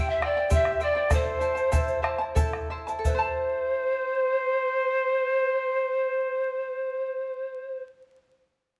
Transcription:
0.00 0.21 E4 medium
0.00 0.22 G4 medium
0.00 0.21 C5 medium
0.00 0.20 E5 medium
0.00 0.21 G5 medium
0.09 0.27 E5 medium
0.09 0.26 E5 medium
0.09 bombo rim soft
0.21 0.36 E4 medium
0.21 0.36 C5 medium
0.21 0.53 D5 loud
0.21 0.36 E5 medium
0.21 0.36 G5 medium
0.21 0.53 G5 medium
0.21 bombo rim medium
0.37 0.49 E4 soft
0.37 0.50 C5 medium
0.37 0.50 G5 medium
0.50 0.79 E4 medium
0.50 0.80 G4 medium
0.50 0.80 C5 medium
0.50 0.79 E5 medium
0.50 0.84 E5 medium
0.50 0.80 G5 medium
0.50 bombo low medium
0.50 shaker medium
0.65 bombo rim medium
0.80 0.95 E4 medium
0.80 0.95 C5 medium
0.80 1.15 D5 loud
0.80 1.15 D5 medium
0.80 0.95 E5 medium
0.80 0.94 G5 medium
0.80 shaker soft
0.95 1.10 E4 soft
0.95 1.10 C5 medium
0.95 1.09 G5 medium
1.10 1.39 E4 medium
1.10 1.40 A4 medium
1.10 1.40 C5 loud
1.10 2.38 C5 medium
1.10 1.39 E5 medium
1.10 1.40 A5 medium
1.10 bombo rim medium
1.10 bombo low medium
1.10 shaker loud
1.14 2.38 C5 medium
1.40 1.55 E4 medium
1.40 1.54 C5 medium
1.40 1.56 E5 medium
1.40 1.54 A5 medium
1.40 shaker soft
1.55 1.71 E4 soft
1.55 1.71 C5 soft
1.55 1.71 A5 medium
1.55 shaker soft
1.71 2.02 E4 medium
1.71 2.02 A4 medium
1.71 2.02 C5 medium
1.71 2.01 E5 medium
1.71 2.03 A5 medium
1.71 bombo rim soft
1.71 bombo low medium
1.71 shaker loud
1.88 shaker soft
2.02 2.19 E4 medium
2.02 2.18 C5 medium
2.02 2.19 E5 medium
2.02 2.17 A5 medium
2.02 bombo rim medium
2.18 2.35 E4 medium
2.18 2.35 C5 medium
2.18 2.36 A5 medium
2.35 2.69 E4 loud
2.35 2.70 A4 loud
2.35 2.70 C5 medium
2.35 2.69 E5 medium
2.35 2.70 A5 loud
2.35 bombo rim soft
2.35 bombo low medium
2.35 shaker loud
2.53 bombo rim medium
2.70 2.88 E4 medium
2.70 2.87 C5 medium
2.70 2.87 E5 medium
2.70 2.86 A5 medium
2.70 bombo rim soft
2.87 3.06 E4 soft
2.87 3.05 C5 medium
2.87 3.05 A5 medium
2.87 shaker soft
2.99 7.83 A4 medium
3.04 3.18 B4 medium
3.04 7.85 C5 loud
3.04 7.89 E5 medium
3.04 bombo low medium
3.04 shaker medium
3.10 7.93 E4 medium
3.15 7.98 C5 medium
3.15 7.84 C5 medium
3.15 8.02 A5 medium

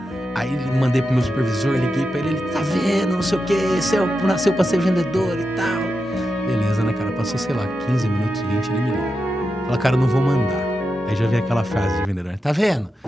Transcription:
0.00 0.13 F#2 soft
0.00 0.14 F#3 soft
0.00 0.12 A#3 medium
0.00 0.11 D#4 soft
0.11 3.15 B1 soft
0.11 1.23 B3 medium
0.11 0.68 B4 medium
0.11 6.10 D#5 medium
0.65 1.53 F#3 soft
0.65 1.23 D#5 medium
1.21 1.73 G#3 soft
1.21 2.23 E4 medium
1.21 1.75 C#5 medium
1.73 2.51 F#3 soft
1.73 2.22 B4 medium
2.22 2.99 F#2 soft
2.22 2.47 D#4 medium
2.22 3.17 B4 medium
2.45 2.72 E4 medium
2.70 3.19 F#3 soft
2.70 2.97 C#4 medium
2.95 3.21 D#4 medium
3.19 6.10 A#1 medium
3.19 4.66 C#4 medium
3.19 4.16 C#5 medium
3.70 4.47 A#3 soft
4.18 4.67 B3 soft
4.18 4.69 D#5 medium
4.66 5.45 A#3 soft
4.66 5.17 D#4 medium
4.66 5.18 C#5 medium
5.15 5.94 A#2 soft
5.15 6.13 E4 medium
5.15 5.66 A#4 medium
5.64 6.13 A#3 soft
5.64 7.09 C#5 medium
6.12 8.91 B1 medium
6.12 7.31 D#4 medium
6.12 8.91 D#5 medium
6.60 7.35 G#3 soft
7.07 7.54 A#3 soft
7.07 8.02 B4 soft
7.30 7.56 B3 medium
7.53 8.29 G#3 soft
7.53 8.00 C#4 medium
8.00 8.76 B2 soft
8.00 8.96 D#4 medium
8.00 9.87 G#4 medium
8.48 8.95 G#3 soft
8.94 11.68 C#2 medium
8.94 9.17 E4 medium
8.94 11.75 A#4 medium
9.17 9.43 F#4 medium
9.41 10.16 F#3 soft
9.41 9.87 F4 medium
9.87 10.34 G#3 soft
9.87 10.78 F#4 medium
9.87 10.35 A#4 medium
10.34 11.07 F#3 soft
10.34 10.82 D#5 medium
10.80 11.53 C#3 soft
10.80 11.72 C#5 medium
11.25 11.72 F#3 soft
11.71 12.05 D#2 medium
11.71 12.05 G#4 loud
11.71 12.05 B4 medium

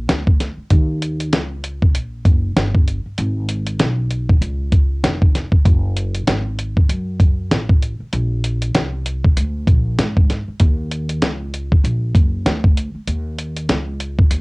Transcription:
0.08 0.55 D2 medium
0.08 snare loud
0.08 closed hi-hat medium
0.27 kick medium
0.40 snare soft
0.40 closed hi-hat medium
0.57 muted upright bass stroke soft
0.70 1.32 D#2 loud
0.70 kick loud
0.70 closed hi-hat medium
1.02 closed hi-hat medium
1.20 closed hi-hat medium
1.32 1.94 C#2 loud
1.32 snare loud
1.32 closed hi-hat medium
1.64 closed hi-hat medium
1.82 kick medium
1.94 2.24 A#1 loud
1.94 closed hi-hat loud
2.25 2.54 F#1 loud
2.25 kick medium
2.25 closed hi-hat medium
2.56 3.03 G1 medium
2.56 snare loud
2.56 closed hi-hat medium
2.75 kick medium
2.88 closed hi-hat medium
3.06 muted upright bass stroke medium
3.18 3.77 G#1 loud
3.18 closed hi-hat medium
3.49 closed hi-hat medium
3.67 closed hi-hat medium
3.80 4.39 B1 medium
3.80 snare loud
3.80 closed hi-hat medium
4.11 closed hi-hat medium
4.30 kick medium
4.41 5.00 C#2 loud
4.41 closed hi-hat medium
4.72 kick medium
4.72 closed hi-hat medium
5.03 5.50 F1 medium
5.03 snare loud
5.03 closed hi-hat medium
5.22 kick loud
5.35 snare soft
5.35 closed hi-hat medium
5.52 muted upright bass stroke soft
5.52 kick medium
5.65 6.24 F#1 loud
5.65 kick loud
5.65 closed hi-hat medium
5.97 closed hi-hat medium
6.15 closed hi-hat medium
6.27 6.86 G#1 medium
6.27 snare loud
6.27 closed hi-hat medium
6.59 closed hi-hat medium
6.77 kick medium
6.89 7.48 F#2 medium
6.89 closed hi-hat medium
7.20 kick loud
7.20 closed hi-hat medium
7.51 7.98 A1 medium
7.51 snare loud
7.51 closed hi-hat medium
7.69 kick medium
7.82 closed hi-hat medium
8.00 muted upright bass stroke soft
8.13 8.72 A#1 loud
8.13 closed hi-hat medium
8.44 closed hi-hat medium
8.62 closed hi-hat medium
8.75 9.34 C2 medium
8.75 snare loud
8.75 closed hi-hat medium
9.06 closed hi-hat medium
9.25 kick medium
9.37 9.66 D2 loud
9.37 closed hi-hat loud
9.67 9.97 A#1 medium
9.67 kick medium
9.67 closed hi-hat medium
9.99 10.45 G#2 medium
9.99 snare loud
9.99 closed hi-hat medium
10.17 kick loud
10.30 snare soft
10.30 closed hi-hat medium
10.48 muted upright bass stroke soft
10.60 11.19 D#2 loud
10.60 kick loud
10.60 closed hi-hat medium
10.91 closed hi-hat medium
11.09 closed hi-hat medium
11.22 11.81 C#2 loud
11.22 snare loud
11.22 closed hi-hat medium
11.54 closed hi-hat medium
11.72 kick medium
11.84 12.13 A#1 medium
11.84 closed hi-hat medium
12.15 12.44 F#1 medium
12.15 kick medium
12.15 closed hi-hat medium
12.46 12.92 D2 medium
12.46 snare medium
12.46 closed hi-hat medium
12.64 kick loud
12.77 closed hi-hat medium
12.95 muted upright bass stroke soft
13.07 13.66 D#2 loud
13.07 closed hi-hat medium
13.39 closed hi-hat medium
13.57 closed hi-hat medium
13.69 14.28 C#2 medium
13.69 snare loud
13.69 closed hi-hat medium
14.00 closed hi-hat medium
14.19 kick medium
14.31 14.41 D#2 medium
14.31 closed hi-hat medium

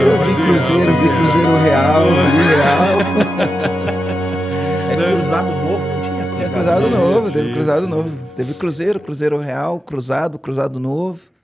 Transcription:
0.00 0.79 F#2 soft
0.00 0.24 C#5 medium
0.07 0.24 B4 soft
0.07 0.24 F#5 medium
0.22 0.39 G#4 soft
0.22 0.54 B4 soft
0.22 0.82 F5 medium
0.37 0.54 F4 soft
0.52 0.70 C#4 soft
0.52 0.83 A#4 soft
0.69 0.83 F4 soft
0.83 3.14 F#2 soft
0.83 1.00 B3 soft
0.83 1.45 B4 medium
0.83 1.13 D#5 medium
0.99 1.15 D#4 soft
1.14 1.30 F#4 soft
1.14 1.46 F5 medium
1.28 1.46 B4 soft
1.44 1.62 F#4 soft
1.44 2.05 D#5 medium
1.44 1.77 F#5 medium
1.60 1.76 D#4 soft
1.74 1.92 B3 soft
1.74 1.91 F5 medium
1.91 2.05 D#4 soft
1.91 2.06 F#5 medium
2.06 2.24 C#4 medium
2.06 2.70 C#5 medium
2.06 2.57 G#5 medium
2.22 2.40 F4 soft
2.38 2.56 G#4 soft
2.55 2.73 B4 soft
2.55 2.70 A#5 medium
2.71 2.91 G#4 soft
2.71 2.79 B4 soft
2.71 3.39 G#5 soft
2.90 3.09 F4 soft
3.07 3.27 C#4 soft
3.25 3.41 F4 soft
3.40 6.94 F#2 soft
3.40 6.94 A#4 soft
3.40 6.94 C#5 soft
3.40 6.93 F#5 soft

